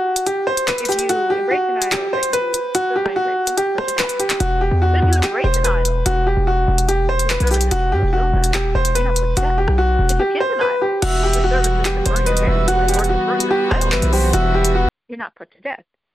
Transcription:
Already playing: F#4
0.16 closed hi-hat
0.26 G4, closed hi-hat
0.47 C5
0.57 closed hi-hat
0.68 B4, clap, closed hi-hat
0.78 closed hi-hat
0.85 G4, closed hi-hat, open hi-hat
0.92 closed hi-hat
0.99 closed hi-hat
1.09 F#4, closed hi-hat
1.30 G4
1.51 F#4
1.82 closed hi-hat
1.92 G4, clap, closed hi-hat
2.13 C5
2.23 closed hi-hat
2.33 B4, closed hi-hat
2.54 closed hi-hat
2.75 F#4, closed hi-hat
2.96 G4
3.06 cross-stick
3.16 F#4
3.47 closed hi-hat
3.57 G4, closed hi-hat
3.78 C5, cross-stick
3.88 closed hi-hat
3.99 B4, clap, closed hi-hat
4.09 closed hi-hat
4.19 G4, closed hi-hat
4.30 clap, closed hi-hat
4.40 E1 F#4, closed hi-hat
4.61 G4
4.71 E2
4.82 F#4
5.02 E2
5.13 closed hi-hat
5.23 G4, clap, closed hi-hat
5.44 E1 C5
5.54 closed hi-hat
5.64 B4, closed hi-hat
5.85 closed hi-hat
6.06 E1 F#4, closed hi-hat
6.27 G4
6.37 E1
6.47 F#4
6.68 E1
6.78 closed hi-hat
6.88 G4, closed hi-hat
7.09 C5
7.19 closed hi-hat
7.30 B4, clap, closed hi-hat
7.40 B1, closed hi-hat
7.47 G4, closed hi-hat, open hi-hat
7.54 closed hi-hat
7.61 closed hi-hat
7.71 E1 F#4, closed hi-hat
7.92 G2 G4
8.02 E1
8.13 F#4
8.33 E1
8.44 closed hi-hat
8.54 G4, clap, closed hi-hat
8.64 D#1
8.75 E1 C5
8.85 closed hi-hat
8.95 B4, closed hi-hat
9.16 closed hi-hat
9.37 E1 F#4, closed hi-hat
9.58 G4
9.68 B1, cross-stick
9.78 F#4
9.99 E1
10.09 closed hi-hat
10.19 G4
10.40 C5
10.61 B4
10.82 G4
11.02 E1 E3 G3 B3 F#4 E5, closed hi-hat, crash
11.23 G4
11.33 closed hi-hat
11.44 F#4
11.64 closed hi-hat
11.85 G4, clap, closed hi-hat
12.06 E1 C5, closed hi-hat
12.16 closed hi-hat
12.26 B4 D#5, closed hi-hat
12.37 closed hi-hat
12.47 E1 E5
12.68 F#4 F#5, closed hi-hat
12.88 G4, closed hi-hat
12.94 closed hi-hat
12.99 cross-stick, closed hi-hat
13.04 closed hi-hat
13.09 F#4
13.40 closed hi-hat
13.50 G4
13.71 D#1 C5, cross-stick
13.81 closed hi-hat
13.92 G1 B4 E5, clap
14.02 B1, closed hi-hat
14.12 G4 C5, open hi-hat
14.33 E1 F#4 E5, closed hi-hat
14.54 G4
14.65 closed hi-hat
14.75 F#4
14.85 G2

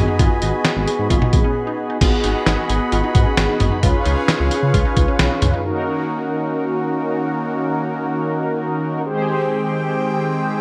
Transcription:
Already playing: B3 F#4 G#4 D#5 G#5 B5
0.08 D#4
0.19 G#1 F4, kick, closed hi-hat
0.42 G#1 D#4, closed hi-hat
0.65 D#4, snare, closed hi-hat
0.76 G#1
0.87 G#4, closed hi-hat
0.99 G#2
1.10 G#1 F4, kick, closed hi-hat
1.22 D#4, mid tom
1.33 G#1, kick, closed hi-hat
1.44 C#4
1.67 D#4
1.90 D#4
2.01 G#1 B3 F4 F#4 G#4 D#5 F#5 B5, kick, closed hi-hat, crash
2.24 G#1 D#4, closed hi-hat
2.46 G#1 D#4, snare, closed hi-hat
2.69 G#1 G#4, closed hi-hat
2.92 G#1 F4, closed hi-hat
3.04 D#4
3.15 G#2, kick, closed hi-hat
3.26 C#4
3.37 G#1, snare, closed hi-hat
3.49 D#4
3.60 G#1, closed hi-hat, mid tom
3.72 D#4
3.83 C#2 C#4 F4 G#4 B4 C#5 F5, kick, closed hi-hat
4.06 C#2 D#4, closed hi-hat
4.28 D#4, snare, closed hi-hat
4.40 C#2
4.51 G#4, closed hi-hat
4.63 C#3
4.74 C#2 F4, kick, closed hi-hat
4.85 D#4
4.97 C#2, kick, closed hi-hat
5.08 C#4
5.19 B1, snare, closed hi-hat
5.31 D#4
5.42 C#2, closed hi-hat, mid tom
5.54 D#4
5.65 D#3 A#3 C#4 D#4 F#4 A#4
9.06 G#3 C4 G4 G#4 C5 G5

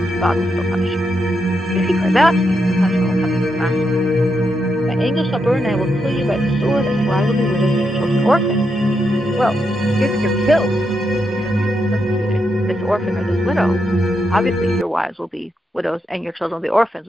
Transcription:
Already playing: F#2 F#3 F4 A#4
1.06 B2 D#4 A#4
4.70 C#3 G#3 F4 B4
6.52 C#5
8.34 G#2 F#4 B4
11.97 F#2 F#3 F4 A#4

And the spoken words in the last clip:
God will still punish you. But if he cries out to you, the punishment will come even faster. My anger shall burn, and I will kill you by the sword, and your wives will be widows and your children orphans. Well, if you're killed because you persecuted this orphan or this widow, obviously your wives will be widows and your children will be orphans.